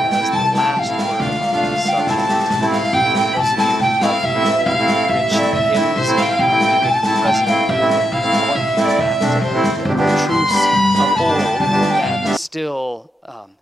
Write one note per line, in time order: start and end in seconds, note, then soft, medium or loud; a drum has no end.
0.00 0.16 A1 medium
0.00 0.36 G5 medium
0.11 0.31 G5 medium
0.11 snare medium
0.21 0.38 A3 medium
0.21 0.38 C4 medium
0.21 0.38 E4 medium
0.32 0.59 C2 medium
0.32 0.52 A5 medium
0.32 0.81 A5 loud
0.32 kick medium
0.44 snare soft
0.54 0.71 A3 medium
0.54 0.71 C4 medium
0.54 0.71 E4 medium
0.54 0.69 G5 medium
0.54 snare loud
0.69 0.78 G5 soft
0.76 1.03 A1 loud
0.76 1.12 F5 medium
0.76 1.02 F5 medium
0.76 kick medium
0.87 1.03 A3 medium
0.87 1.04 C4 medium
0.87 1.04 E4 medium
0.98 1.14 G5 medium
0.98 snare medium
1.09 1.21 G5 medium
1.09 snare medium
1.14 1.25 G5 medium
1.19 1.39 D2 loud
1.19 1.36 A3 medium
1.19 1.36 D4 medium
1.19 1.37 F4 medium
1.19 1.51 F5 medium
1.19 kick medium
1.19 snare soft
1.24 1.54 F5 medium
1.31 snare soft
1.42 snare soft
1.52 1.59 A1 medium
1.52 1.74 A3 medium
1.52 1.74 D4 medium
1.52 1.75 F4 medium
1.52 2.08 F5 medium
1.52 snare soft
1.56 1.90 F5 loud
1.63 1.89 D2 medium
1.63 kick medium
1.63 snare soft
1.74 snare soft
1.85 2.12 G5 medium
1.85 snare medium
1.96 2.06 A3 medium
1.96 2.07 D4 medium
1.96 2.07 F4 medium
1.96 snare soft
2.07 2.33 A1 medium
2.07 2.24 A3 medium
2.07 2.24 C4 medium
2.07 2.25 E4 medium
2.07 2.72 A5 medium
2.07 kick medium
2.07 snare medium
2.18 snare medium
2.28 2.44 A3 medium
2.28 2.45 C4 medium
2.28 2.45 G4 medium
2.28 snare medium
2.39 snare medium
2.50 2.76 A1 loud
2.50 kick medium
2.50 snare medium
2.60 2.77 A3 medium
2.60 2.77 C4 medium
2.60 2.77 E4 loud
2.60 snare medium
2.72 2.95 F5 medium
2.72 2.96 F5 medium
2.72 snare medium
2.83 snare medium
2.92 3.19 A1 loud
2.92 2.98 C4 medium
2.92 2.99 E4 medium
2.92 3.15 G5 loud
2.92 3.14 G5 loud
2.92 kick loud
2.92 snare soft
3.03 3.30 A3 medium
3.03 3.30 C4 medium
3.03 3.31 E4 medium
3.03 snare soft
3.15 3.38 G5 loud
3.15 3.34 G5 medium
3.15 snare loud
3.33 3.62 A1 loud
3.33 3.41 B5 medium
3.37 3.57 A5 loud
3.37 3.58 A5 loud
3.37 kick medium
3.56 3.79 A3 medium
3.56 3.79 C4 medium
3.56 3.79 E4 medium
3.56 3.78 A5 loud
3.56 3.79 A5 medium
3.56 snare medium
3.69 snare medium
3.80 4.06 A2 medium
3.80 4.04 G5 loud
3.80 4.01 G5 medium
3.80 kick medium
3.80 snare soft
3.91 snare soft
4.01 4.18 A3 medium
4.01 4.18 C4 medium
4.01 4.18 E4 medium
4.01 4.26 F5 loud
4.01 4.25 F5 loud
4.01 snare loud
4.13 snare soft
4.23 4.49 A1 loud
4.23 4.67 E5 loud
4.23 4.65 E5 loud
4.23 kick medium
4.23 snare soft
4.33 4.50 A3 medium
4.33 4.50 C4 medium
4.33 4.51 E4 medium
4.45 snare medium
4.65 4.92 A1 loud
4.65 4.71 C4 medium
4.65 4.72 E4 medium
4.65 5.11 F5 medium
4.65 5.11 F5 loud
4.65 kick loud
4.77 5.05 A3 medium
4.77 5.05 C4 medium
4.77 5.05 E4 loud
4.77 snare soft
4.88 snare medium
4.99 snare soft
5.09 5.35 A1 loud
5.09 5.53 E5 loud
5.09 5.40 E5 loud
5.09 kick medium
5.30 5.52 A3 medium
5.30 5.53 C4 medium
5.30 5.53 E4 medium
5.30 snare medium
5.38 5.53 D5 medium
5.38 snare medium
5.53 5.79 A2 medium
5.53 5.99 E5 medium
5.53 5.78 E5 loud
5.53 kick medium
5.64 snare soft
5.75 5.91 A3 medium
5.75 5.91 C4 medium
5.75 5.91 E4 medium
5.75 snare loud
5.85 snare soft
5.96 6.22 A1 loud
5.96 6.17 C5 medium
5.96 6.19 C5 loud
5.96 kick medium
5.96 snare soft
6.06 6.23 A3 medium
6.06 6.23 C4 medium
6.06 6.24 E4 medium
6.17 6.23 F5 loud
6.17 6.38 F5 loud
6.17 snare medium
6.22 6.32 G5 medium
6.28 6.42 F5 medium
6.28 snare soft
6.38 6.65 A1 loud
6.38 6.45 C4 medium
6.38 6.46 E4 medium
6.38 6.84 G5 loud
6.38 6.85 G5 loud
6.38 kick loud
6.50 6.77 A3 medium
6.50 6.78 C4 medium
6.50 6.78 E4 medium
6.50 snare soft
6.61 snare medium
6.82 7.08 A1 loud
6.82 7.27 A5 loud
6.82 7.29 A5 medium
6.82 kick medium
6.93 snare soft
7.03 7.26 A3 medium
7.03 7.26 C4 medium
7.03 7.27 E4 medium
7.03 snare medium
7.14 snare medium
7.25 7.51 A2 medium
7.25 7.47 G5 loud
7.25 7.36 G5 medium
7.25 kick loud
7.34 7.42 F5 medium
7.34 snare soft
7.40 7.71 G5 medium
7.47 7.64 A3 medium
7.47 7.64 C4 medium
7.47 7.64 E4 medium
7.47 7.71 F5 loud
7.47 snare loud
7.58 snare soft
7.68 7.95 A1 loud
7.68 7.90 E5 medium
7.68 8.15 E5 loud
7.68 kick medium
7.68 snare soft
7.80 7.96 A3 medium
7.80 7.97 C4 medium
7.80 7.97 E4 medium
7.90 8.15 E5 medium
7.90 snare medium
8.01 snare soft
8.11 8.38 A1 loud
8.11 8.17 C4 medium
8.11 8.18 E4 medium
8.11 8.57 F5 loud
8.11 8.56 F5 loud
8.11 kick loud
8.23 8.50 A3 medium
8.23 8.50 C4 medium
8.23 8.51 E4 medium
8.33 snare medium
8.44 snare soft
8.55 8.81 A1 medium
8.55 8.83 E5 medium
8.55 8.86 E5 medium
8.55 kick medium
8.66 snare soft
8.77 8.99 A3 medium
8.77 8.99 C4 medium
8.77 9.00 E4 medium
8.77 snare medium
8.84 9.01 D5 medium
8.88 snare medium
8.98 9.12 A2 medium
8.98 9.43 E5 medium
8.98 kick medium
9.10 snare soft
9.20 9.40 B1 medium
9.20 9.37 A3 medium
9.20 9.37 C4 medium
9.20 9.37 D4 loud
9.20 snare loud
9.31 snare soft
9.42 9.62 A1 loud
9.42 9.83 C5 medium
9.42 kick medium
9.42 snare soft
9.53 9.70 A3 medium
9.53 9.70 C4 medium
9.53 9.70 E4 medium
9.64 9.83 G1 medium
9.64 snare medium
9.85 10.11 G1 loud
9.85 9.92 D4 medium
9.85 9.93 G4 medium
9.85 kick medium
9.96 10.24 B3 loud
9.96 10.24 D4 medium
9.96 10.25 G4 loud
9.96 snare soft
10.07 snare medium
10.18 snare soft
10.28 10.55 G1 medium
10.28 10.51 C6 loud
10.28 10.52 C6 medium
10.28 kick medium
10.50 10.73 B3 medium
10.50 10.74 D4 medium
10.50 10.74 G4 medium
10.50 11.17 B5 loud
10.50 11.19 B5 loud
10.50 snare medium
10.62 snare medium
10.73 10.99 G2 loud
10.73 kick medium
10.73 snare soft
10.84 snare soft
10.95 11.11 B3 medium
10.95 11.12 D4 medium
10.95 11.12 G4 medium
10.95 snare medium
11.16 11.42 G1 loud
11.16 11.37 A5 loud
11.16 11.60 A5 medium
11.16 kick medium
11.16 snare soft
11.27 11.43 B3 medium
11.27 11.44 D4 medium
11.27 11.44 G4 medium
11.36 11.59 G5 medium
11.36 snare medium
11.58 11.86 G1 loud
11.58 11.65 D4 medium
11.58 11.65 G4 medium
11.58 11.92 A5 loud
11.58 kick loud
11.58 snare soft
11.62 11.91 A5 loud
11.70 11.97 B3 medium
11.70 11.98 D4 medium
11.70 11.98 G4 medium
11.70 snare soft
11.82 snare medium
11.91 12.03 G5 loud
11.91 12.03 G5 medium
11.91 snare soft
12.02 12.29 G1 medium
12.02 12.26 F5 medium
12.02 12.28 F5 medium
12.02 kick medium
12.25 12.37 B3 medium
12.25 12.37 D4 medium
12.25 12.37 G4 medium
12.25 12.37 E5 medium
12.25 snare medium